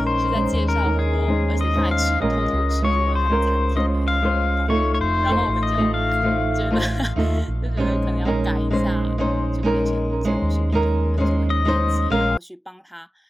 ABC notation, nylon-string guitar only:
X:1
M:4/4
L:1/16
Q:"Swing 16ths" 1/4=97
K:Bbm
V:1 name="Nylon-string guitar"
[A,DEB]2 [A,DEc]3 [A,DEB]3 [A,DEc]3 [A,DEc]3 [A,DFB]2- | [A,DFB]2 [A,DFd]3 [A,DFB]3 [A,DFc]3 [A,DFc]3 [=A,EF=A]2- | [=A,EF=A]2 [A,EFc]3 [A,EFA]3 [A,EFc]3 [A,EFc] z2 [A,EFA] z | z2 [A,DEc]3 [A,DEB]3 [A,DEc]3 [A,DEc]3 [A,DEB]2- |
[A,DEB]2 [A,DEc]3 [A,DEB]3 [A,DEc]3 [A,DEc]3 [A,DFB]2 |]